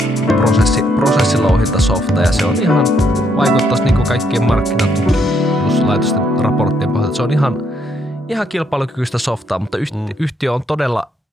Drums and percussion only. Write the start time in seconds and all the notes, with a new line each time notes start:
0.00 finger snap, shaker
0.16 shaker
0.30 mid tom
0.47 shaker
0.59 kick, shaker
0.76 shaker
1.06 shaker
1.19 finger snap, mid tom, shaker
1.36 shaker
1.49 kick
1.66 shaker
1.79 kick, shaker
1.96 shaker
2.09 mid tom
2.24 kick, shaker
2.39 finger snap, shaker
2.56 shaker
2.86 shaker
2.99 kick, mid tom, shaker
3.15 shaker
3.46 shaker
3.59 finger snap, shaker
3.75 shaker
3.89 kick, mid tom
4.05 shaker
4.20 shaker
4.35 shaker
4.49 kick
4.66 shaker
4.79 finger snap, mid tom, shaker
4.96 shaker
5.09 kick, crash